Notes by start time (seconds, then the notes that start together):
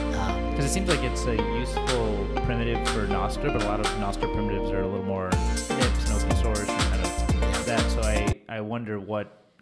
Already playing: A#1 A#3 C4 D4 F4 A4 C5 D5 C6
0.29 F4
0.90 clap
1.38 G#1 A#3 G4 G#4 A#4 C5
1.77 G#4
1.88 clap
2.37 G4
2.75 G4
2.86 clap
3.11 G4
3.34 D#1 G3 D#4 F4 D5
3.49 F4
3.60 clap
3.85 G4, clap
4.23 A#4
4.34 swell
5.32 A#1 A#3 D4 F4 A4 C5 C6, kick, closed hi-hat, crash, shaker
5.46 closed hi-hat
5.57 closed hi-hat, open hi-hat, shaker
5.69 A#3 D4 G4 A4 C5, shaker
5.81 kick, snare, clap, closed hi-hat, shaker
5.95 closed hi-hat
6.06 A#1, closed hi-hat, open hi-hat, shaker
6.19 closed hi-hat, shaker
6.30 F2 D4 F4, kick, closed hi-hat, shaker
6.44 closed hi-hat
6.55 closed hi-hat, open hi-hat, shaker
6.68 A#3 D4 F4 A4 C5, snare, shaker
6.80 kick, snare, clap, closed hi-hat, shaker
6.92 A#3 D4 A4 C5, closed hi-hat
7.04 D4 F4, closed hi-hat, open hi-hat, shaker
7.18 A#1, shaker
7.28 A#1 A#3 D4 A4 C5, kick, closed hi-hat, shaker
7.42 A#3 D4, snare, closed hi-hat
7.53 clap, closed hi-hat, open hi-hat, shaker
7.66 A#3 D4 A4 C5, shaker
7.78 A#3 D4, kick, snare, clap, closed hi-hat, shaker
7.92 closed hi-hat
8.03 A#1, closed hi-hat, open hi-hat, shaker
8.16 D4 F4, closed hi-hat, shaker
8.27 kick, closed hi-hat, shaker